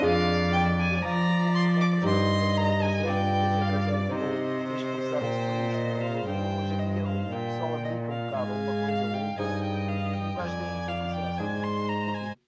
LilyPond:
<<
  \new Staff \with { instrumentName = "Violin" } { \time 4/4 \key c \minor \tempo 4 = 59 f''8 g''16 aes''16 bes''8 c'''16 d'''16 c'''8 bes''16 aes''16 g''8 f''16 d''16 | c''2. r4 | f''4 ees''4 d''4 c''4 | }
  \new Staff \with { instrumentName = "Violin" } { \time 4/4 \key c \minor d''4 d''4 ees''4 d''4 | ees''4 g''8 ees''16 f''16 g''8 ees''16 f''16 g''8 ees''16 f''16 | aes''8 f''16 g''16 aes''16 g''16 f''16 g''16 aes''8 f''16 g''16 aes''16 c'''16 bes''16 aes''16 | }
  \new Staff \with { instrumentName = "Lute" } { \time 4/4 \key c \minor <d' f' aes'>2 <c' ees' g'>4 <b f' g'>4 | <c' ees' g'>1 | aes4 <c' ees' aes'>4 r4 <d' aes'>4 | }
  \new Staff \with { instrumentName = "Lute" } { \clef bass \time 4/4 \key c \minor f,4 f4 g,4 g,4 | c4 bes,4 g,4 bes,4 | aes,4 g,4 f,4 aes,4 | }
  \new Staff \with { instrumentName = "Cello" } { \clef bass \time 4/4 \key c \minor f,4 f4 g,4 g,4 | c4 bes,4 g,4 bes,4 | aes,4 g,4 f,4 aes,4 | }
>>